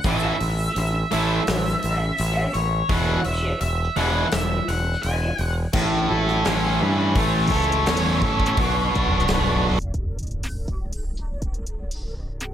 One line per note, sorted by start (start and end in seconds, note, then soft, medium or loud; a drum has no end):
0.04 0.32 A1 medium
0.04 0.34 A2 medium
0.04 0.34 E3 medium
0.04 0.34 A3 loud
0.04 0.35 C#4 loud
0.04 0.35 E4 loud
0.04 kick loud
0.04 open hi-hat medium
0.08 0.78 E5 medium
0.40 0.67 A1 medium
0.40 open hi-hat medium
0.76 1.03 A1 loud
0.76 1.11 E5 medium
0.76 open hi-hat medium
1.11 1.39 A1 medium
1.11 1.40 A2 medium
1.11 1.41 E3 medium
1.11 1.41 A3 loud
1.11 1.41 C#4 loud
1.11 1.41 E4 loud
1.11 2.53 E5 medium
1.11 open hi-hat medium
1.47 1.74 A1 medium
1.47 snare loud
1.47 open hi-hat medium
1.82 2.10 A1 medium
1.82 open hi-hat medium
2.18 2.46 A1 loud
2.18 open hi-hat medium
2.54 2.81 A1 loud
2.54 2.91 C#5 medium
2.54 open hi-hat soft
2.89 3.16 E1 medium
2.89 3.18 E2 medium
2.89 3.18 B2 loud
2.89 3.19 E3 loud
2.89 3.19 G#3 loud
2.89 3.19 B3 loud
2.89 3.19 E4 medium
2.89 3.23 F#5 medium
2.89 kick loud
2.89 open hi-hat medium
3.24 3.52 E1 medium
3.24 3.60 E5 medium
3.24 open hi-hat medium
3.61 3.88 E1 medium
3.61 3.98 E5 loud
3.61 open hi-hat medium
3.96 4.23 E1 medium
3.96 4.25 E2 loud
3.96 4.25 B2 medium
3.96 4.25 E3 medium
3.96 4.26 G#3 loud
3.96 4.26 B3 loud
3.96 4.26 E4 loud
3.96 4.33 F#5 medium
3.96 open hi-hat medium
4.31 4.59 E1 loud
4.31 4.69 E5 medium
4.31 snare loud
4.31 open hi-hat medium
4.68 4.94 E1 medium
4.68 5.01 F#5 medium
4.68 open hi-hat medium
5.03 5.30 E1 medium
5.03 5.53 G#5 loud
5.03 open hi-hat medium
5.38 5.65 E1 medium
5.38 open hi-hat soft
5.72 6.09 A1 medium
5.72 7.52 A2 medium
5.72 8.55 C#4 medium
5.72 8.55 E4 medium
5.72 8.55 A4 medium
5.72 8.55 C#5 medium
5.72 kick loud
5.72 crash loud
6.09 6.44 A1 medium
6.09 7.51 E4 medium
6.09 7.50 A4 medium
6.28 snare soft
6.45 6.80 A1 medium
6.45 7.86 C#4 medium
6.45 6.81 A4 medium
6.45 snare medium
6.45 open hi-hat medium
6.81 7.15 G2 medium
6.81 8.59 E3 medium
6.81 7.17 B4 medium
7.15 7.50 A1 loud
7.15 8.58 A3 medium
7.15 7.52 C#5 medium
7.15 kick loud
7.15 open hi-hat medium
7.51 7.87 C#2 medium
7.51 8.20 E4 medium
7.51 8.21 A4 medium
7.56 9.63 C#5 medium
7.86 8.21 E2 loud
7.86 8.58 C#4 medium
7.86 snare loud
7.86 open hi-hat medium
8.21 8.57 A2 medium
8.21 8.58 E4 medium
8.21 8.58 A4 medium
8.21 kick medium
8.21 snare soft
8.40 kick medium
8.57 8.92 B1 loud
8.57 9.79 B2 medium
8.57 9.79 B3 medium
8.57 9.79 D4 medium
8.57 9.79 F#4 medium
8.57 9.79 B4 medium
8.57 kick loud
8.57 open hi-hat medium
8.93 9.29 B1 medium
8.93 9.79 D4 medium
8.93 9.79 F#4 medium
9.28 9.79 B1 medium
9.28 9.79 B3 medium
9.28 9.79 D4 medium
9.28 snare loud
9.28 open hi-hat soft
9.66 9.79 B2 medium
9.66 9.79 F#3 medium